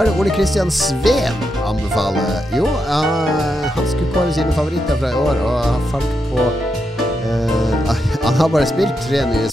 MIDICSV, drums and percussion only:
0, 0, Header, 1, 2, 480
1, 0, Start_track
1, 0, Tempo, 371517
1, 1028, Time_signature, 3, 2, 24, 8
1, 12282, End_track
2, 0, Start_track
2, 0, Title_t, "Drums"
2, 64, Note_on_c, 9, 44, 51
2, 64, Note_on_c, 9, 51, 77
2, 193, Note_off_c, 9, 44, 0
2, 193, Note_off_c, 9, 51, 0
2, 374, Note_on_c, 9, 51, 49
2, 503, Note_off_c, 9, 51, 0
2, 544, Note_on_c, 9, 51, 62
2, 673, Note_off_c, 9, 51, 0
2, 1024, Note_on_c, 9, 51, 64
2, 1153, Note_off_c, 9, 51, 0
2, 1336, Note_on_c, 9, 49, 76
2, 1338, Note_on_c, 9, 36, 81
2, 1465, Note_off_c, 9, 49, 0
2, 1467, Note_off_c, 9, 36, 0
2, 1504, Note_on_c, 9, 44, 61
2, 1633, Note_off_c, 9, 44, 0
2, 1665, Note_on_c, 9, 38, 58
2, 1794, Note_off_c, 9, 38, 0
2, 1825, Note_on_c, 9, 38, 84
2, 1954, Note_off_c, 9, 38, 0
2, 1986, Note_on_c, 9, 38, 55
2, 2115, Note_off_c, 9, 38, 0
2, 2298, Note_on_c, 9, 36, 74
2, 2301, Note_on_c, 9, 49, 74
2, 2427, Note_off_c, 9, 36, 0
2, 2430, Note_off_c, 9, 49, 0
2, 2944, Note_on_c, 9, 44, 53
2, 2944, Note_on_c, 9, 51, 67
2, 3073, Note_off_c, 9, 44, 0
2, 3073, Note_off_c, 9, 51, 0
2, 3251, Note_on_c, 9, 51, 45
2, 3380, Note_off_c, 9, 51, 0
2, 3415, Note_on_c, 9, 51, 67
2, 3545, Note_off_c, 9, 51, 0
2, 3897, Note_on_c, 9, 51, 60
2, 4026, Note_off_c, 9, 51, 0
2, 4377, Note_on_c, 9, 44, 66
2, 4377, Note_on_c, 9, 51, 75
2, 4506, Note_off_c, 9, 44, 0
2, 4506, Note_off_c, 9, 51, 0
2, 4694, Note_on_c, 9, 51, 45
2, 4823, Note_off_c, 9, 51, 0
2, 4860, Note_on_c, 9, 44, 56
2, 4860, Note_on_c, 9, 51, 69
2, 4989, Note_off_c, 9, 44, 0
2, 4989, Note_off_c, 9, 51, 0
2, 5344, Note_on_c, 9, 51, 66
2, 5474, Note_off_c, 9, 51, 0
2, 5825, Note_on_c, 9, 44, 52
2, 5825, Note_on_c, 9, 51, 75
2, 5954, Note_off_c, 9, 44, 0
2, 5954, Note_off_c, 9, 51, 0
2, 6141, Note_on_c, 9, 51, 46
2, 6270, Note_off_c, 9, 51, 0
2, 6306, Note_on_c, 9, 51, 64
2, 6435, Note_off_c, 9, 51, 0
2, 6784, Note_on_c, 9, 51, 63
2, 6913, Note_off_c, 9, 51, 0
2, 7266, Note_on_c, 9, 44, 62
2, 7266, Note_on_c, 9, 51, 75
2, 7395, Note_off_c, 9, 44, 0
2, 7395, Note_off_c, 9, 51, 0
2, 7581, Note_on_c, 9, 51, 48
2, 7710, Note_off_c, 9, 51, 0
2, 7752, Note_on_c, 9, 44, 64
2, 7752, Note_on_c, 9, 51, 69
2, 7882, Note_off_c, 9, 44, 0
2, 7882, Note_off_c, 9, 51, 0
2, 8061, Note_on_c, 9, 51, 46
2, 8191, Note_off_c, 9, 51, 0
2, 8228, Note_on_c, 9, 51, 64
2, 8357, Note_off_c, 9, 51, 0
2, 8709, Note_on_c, 9, 44, 54
2, 8709, Note_on_c, 9, 51, 71
2, 8838, Note_off_c, 9, 44, 0
2, 8838, Note_off_c, 9, 51, 0
2, 9023, Note_on_c, 9, 51, 62
2, 9026, Note_on_c, 9, 38, 79
2, 9152, Note_off_c, 9, 51, 0
2, 9155, Note_off_c, 9, 38, 0
2, 9666, Note_on_c, 9, 51, 69
2, 9795, Note_off_c, 9, 51, 0
2, 10145, Note_on_c, 9, 44, 56
2, 10145, Note_on_c, 9, 51, 69
2, 10274, Note_off_c, 9, 44, 0
2, 10274, Note_off_c, 9, 51, 0
2, 10624, Note_on_c, 9, 44, 62
2, 10624, Note_on_c, 9, 51, 72
2, 10753, Note_off_c, 9, 44, 0
2, 10753, Note_off_c, 9, 51, 0
2, 11102, Note_on_c, 9, 51, 60
2, 11231, Note_off_c, 9, 51, 0
2, 11582, Note_on_c, 9, 44, 59
2, 11582, Note_on_c, 9, 51, 77
2, 11712, Note_off_c, 9, 44, 0
2, 11712, Note_off_c, 9, 51, 0
2, 11894, Note_on_c, 9, 36, 52
2, 11895, Note_on_c, 9, 51, 46
2, 12024, Note_off_c, 9, 36, 0
2, 12024, Note_off_c, 9, 51, 0
2, 12063, Note_on_c, 9, 51, 61
2, 12192, Note_off_c, 9, 51, 0
2, 12282, End_track
0, 0, End_of_file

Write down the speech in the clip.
er det Ole Kristian Sveen anbefaler? Jo, uh, han skulle kåre sine favoritter fra i år, og har falt på uh, Han har bare spilt tre nye